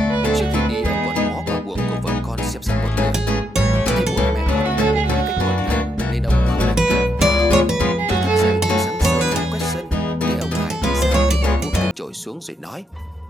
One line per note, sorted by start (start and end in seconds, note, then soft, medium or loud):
0.00 0.66 D2 medium
0.00 0.13 D3 medium
0.00 0.13 A3 medium
0.00 0.14 C4 medium
0.00 0.14 F#4 medium
0.00 0.14 A4 medium
0.00 0.68 D5 medium
0.10 0.26 B4 medium
0.24 0.35 D3 medium
0.24 0.35 A3 medium
0.24 0.35 C4 medium
0.24 0.35 F#4 medium
0.24 0.43 A4 medium
0.24 0.36 A4 medium
0.42 0.55 F#4 medium
0.53 0.65 D3 medium
0.53 0.65 A3 medium
0.53 0.65 C4 medium
0.53 0.65 F#4 medium
0.53 0.65 A4 medium
0.53 0.71 B4 medium
0.71 0.83 A4 medium
0.84 1.57 E2 medium
0.84 1.04 E3 medium
0.84 1.04 G#3 medium
0.84 1.04 B3 medium
0.84 1.04 D#4 medium
0.84 1.41 G#4 medium
0.84 1.05 G#4 medium
1.15 1.26 E3 medium
1.15 1.26 G#3 medium
1.15 1.26 B3 medium
1.15 1.26 D#4 medium
1.15 1.26 G#4 medium
1.46 1.57 E3 medium
1.46 1.56 G#3 medium
1.46 1.57 B3 medium
1.46 1.57 D#4 medium
1.46 1.57 G#4 medium
1.75 2.48 B1 medium
1.75 1.96 E3 medium
1.75 1.95 G#3 medium
1.75 1.96 B3 medium
1.75 1.96 D#4 medium
1.75 1.96 G#4 medium
2.06 2.17 E3 medium
2.06 2.16 G#3 medium
2.06 2.17 B3 medium
2.06 2.17 D#4 medium
2.06 2.17 G#4 medium
2.38 2.47 E3 medium
2.38 2.47 G#3 medium
2.38 2.47 B3 medium
2.38 2.48 D#4 medium
2.38 2.48 G#4 medium
2.66 3.39 A1 medium
2.66 2.84 C#3 medium
2.66 2.84 E3 medium
2.66 2.86 G#3 medium
2.66 2.85 A3 medium
2.66 2.85 C#4 medium
2.66 2.86 E4 medium
2.66 2.84 G#4 medium
2.66 2.87 A4 medium
2.85 2.96 A3 soft
2.85 2.96 C#4 soft
2.85 2.97 G#4 medium
2.97 3.07 C#3 medium
2.97 3.07 E3 medium
2.97 3.07 G#3 medium
2.97 3.07 A3 medium
2.97 3.08 C#4 medium
2.97 3.07 E4 medium
2.97 3.08 G#4 medium
2.97 3.08 A4 medium
3.14 3.42 G#4 medium
3.26 3.37 C#3 medium
3.26 3.37 E3 medium
3.26 3.37 G#3 medium
3.26 3.38 A3 medium
3.26 3.37 C#4 medium
3.26 3.37 E4 medium
3.26 3.38 G#4 medium
3.26 3.38 A4 medium
3.56 3.81 A1 medium
3.56 3.74 C#3 medium
3.56 3.74 E3 medium
3.56 3.77 G3 medium
3.56 3.74 A3 medium
3.56 3.74 C#4 medium
3.56 3.72 G4 medium
3.56 3.84 C#5 medium
3.60 3.78 E4 medium
3.60 3.78 A4 medium
3.73 3.85 A3 soft
3.73 3.85 C#4 soft
3.73 3.85 G4 soft
3.86 4.12 B1 medium
3.86 3.97 C#3 medium
3.86 3.97 E3 medium
3.86 3.98 G3 medium
3.86 3.97 A3 medium
3.86 3.97 C#4 loud
3.86 3.99 E4 medium
3.86 3.97 G4 medium
3.86 3.98 A4 medium
3.86 4.04 B4 medium
4.06 4.34 A4 medium
4.17 4.43 C#2 medium
4.17 4.28 C#3 medium
4.17 4.28 E3 medium
4.17 4.28 G3 medium
4.17 4.28 A3 medium
4.17 4.28 C#4 medium
4.17 4.28 E4 medium
4.17 4.28 G4 medium
4.17 4.28 A4 medium
4.36 4.50 E4 medium
4.46 5.19 D2 medium
4.46 4.65 D3 medium
4.46 4.65 F#3 medium
4.46 4.65 A3 medium
4.46 4.65 C#4 medium
4.46 4.67 D4 medium
4.46 4.64 F#4 medium
4.46 4.68 A4 medium
4.65 4.78 A3 soft
4.65 4.77 C#4 soft
4.65 4.77 F#4 medium
4.78 4.88 D3 medium
4.78 4.88 F#3 medium
4.78 4.89 A3 medium
4.78 4.89 C#4 medium
4.78 4.89 F#4 medium
4.78 4.88 A4 medium
4.78 4.94 A4 medium
4.95 5.06 G#4 medium
5.06 5.19 D3 medium
5.06 5.19 F#3 medium
5.06 5.19 A3 medium
5.06 5.20 C#4 medium
5.06 5.63 F#4 medium
5.06 5.19 F#4 medium
5.06 5.19 A4 medium
5.37 5.61 F#2 medium
5.37 5.56 E3 medium
5.37 5.57 F#3 medium
5.37 5.56 A#3 medium
5.37 5.56 D4 medium
5.37 5.58 E4 medium
5.37 5.58 A#4 medium
5.41 5.56 F#4 medium
5.58 5.69 A#3 soft
5.58 5.69 D4 medium
5.58 5.69 F#4 medium
5.67 5.93 D2 medium
5.67 5.80 E3 medium
5.67 5.78 F#3 medium
5.67 5.80 A#3 medium
5.67 5.80 D4 medium
5.67 5.79 E4 medium
5.67 5.79 A#4 medium
5.72 5.81 F#4 medium
5.98 6.24 C2 medium
5.98 6.10 E3 medium
5.98 6.09 F#3 medium
5.98 6.09 A#3 medium
5.98 6.09 D4 medium
5.98 6.09 E4 medium
5.98 6.10 F#4 medium
5.98 6.09 A#4 medium
6.28 6.52 B1 medium
6.28 6.46 B2 medium
6.28 6.46 F#3 medium
6.28 6.46 A3 medium
6.28 6.46 D4 medium
6.28 6.45 F#4 medium
6.28 6.48 B4 medium
6.46 6.59 A3 soft
6.46 6.59 D4 medium
6.46 6.58 F#4 medium
6.58 6.84 A1 medium
6.58 6.70 B2 medium
6.58 6.70 F#3 medium
6.58 6.70 A3 medium
6.58 6.70 D4 medium
6.58 6.70 F#4 loud
6.58 6.69 B4 medium
6.77 7.05 B4 medium
6.89 7.15 B1 medium
6.89 7.00 B2 medium
6.89 7.00 F#3 medium
6.89 7.00 A3 medium
6.89 7.01 D4 medium
6.89 7.00 F#4 medium
6.89 7.00 B4 medium
7.19 7.43 C#2 medium
7.19 7.37 C#3 medium
7.19 7.37 G#3 medium
7.19 7.37 B3 medium
7.19 7.37 F4 medium
7.19 7.37 G#4 medium
7.19 7.48 D5 loud
7.39 7.50 B3 soft
7.39 7.50 F4 soft
7.39 7.50 G#4 medium
7.50 7.75 D2 medium
7.50 7.61 C#3 medium
7.50 7.60 G#3 medium
7.50 7.61 B3 medium
7.50 7.61 F4 medium
7.50 7.61 G#4 medium
7.50 7.58 C#5 medium
7.69 7.96 B4 medium
7.80 8.05 F2 medium
7.80 7.90 C#3 medium
7.80 7.90 G#3 medium
7.80 7.91 B3 medium
7.80 7.91 F4 medium
7.80 7.91 G#4 medium
7.98 8.10 G#4 medium
8.09 8.83 F#2 medium
8.09 8.26 C#3 medium
8.09 8.26 E3 medium
8.09 8.28 F#3 medium
8.09 8.26 A3 medium
8.09 8.24 C#4 medium
8.09 8.29 E4 medium
8.09 8.25 F#4 medium
8.09 8.24 F#4 medium
8.09 8.29 C#5 medium
8.25 8.37 A3 soft
8.25 8.38 C#4 soft
8.25 8.38 F#4 medium
8.25 8.46 A4 medium
8.38 8.50 C#3 medium
8.38 8.50 E3 medium
8.38 8.51 F#3 medium
8.38 8.50 A3 medium
8.38 8.50 C#4 medium
8.38 8.51 E4 medium
8.38 8.50 F#4 medium
8.38 8.51 C#5 loud
8.62 9.00 A4 medium
8.69 8.80 C#3 medium
8.69 8.80 E3 medium
8.69 8.81 F#3 medium
8.69 8.80 A3 medium
8.69 8.81 C#4 medium
8.69 8.81 E4 medium
8.69 8.81 F#4 medium
8.69 8.81 C#5 medium
8.99 9.73 E2 medium
8.99 9.17 E3 medium
8.99 9.17 B3 medium
8.99 9.17 D4 medium
8.99 9.17 G#4 medium
8.99 9.21 B4 medium
9.05 9.21 C#5 loud
9.18 9.30 B3 soft
9.18 9.31 D4 soft
9.18 9.30 G#4 medium
9.18 9.32 B4 medium
9.31 9.42 E3 medium
9.31 9.42 B3 medium
9.31 9.42 D4 medium
9.31 9.42 G#4 medium
9.31 9.42 B4 medium
9.36 9.81 G#4 medium
9.60 9.71 E3 medium
9.60 9.71 B3 medium
9.60 9.71 D4 medium
9.60 9.72 G#4 medium
9.60 9.72 B4 medium
9.91 10.64 E2 medium
9.91 10.11 E3 medium
9.91 10.11 G#3 medium
9.91 10.11 B3 medium
9.91 10.11 D#4 medium
9.91 10.11 G#4 medium
10.21 10.32 E3 medium
10.21 10.32 G#3 medium
10.21 10.32 B3 medium
10.21 10.32 D#4 medium
10.21 10.32 G#4 medium
10.41 10.53 G4 medium
10.51 10.62 E3 medium
10.51 10.63 G#3 medium
10.51 10.62 B3 medium
10.51 10.62 D#4 medium
10.51 10.62 G#4 medium
10.51 10.70 G#4 medium
10.70 10.82 A4 medium
10.82 11.55 C#2 medium
10.82 11.02 C#3 medium
10.82 11.02 G#3 medium
10.82 11.02 B3 medium
10.82 11.02 F4 medium
10.82 11.02 G#4 medium
10.82 11.00 B4 medium
11.02 11.13 C5 medium
11.11 11.22 C#3 medium
11.11 11.22 G#3 medium
11.11 11.23 B3 medium
11.11 11.23 F4 medium
11.11 11.23 G#4 medium
11.11 11.30 C#5 medium
11.30 11.43 D5 medium
11.43 11.54 C#3 medium
11.43 11.54 G#3 medium
11.43 11.54 B3 medium
11.43 11.54 F4 medium
11.43 11.54 G#4 medium
11.43 11.60 C#5 medium
11.62 11.74 D5 medium
11.73 11.91 F#2 medium
11.73 11.91 C#3 medium
11.73 11.91 E3 medium
11.73 11.91 F#3 medium
11.73 11.91 A3 medium
11.73 11.91 C#4 medium
11.73 11.91 E4 medium
11.73 11.91 F#4 medium
11.73 11.91 A4 medium
11.73 11.91 D#5 medium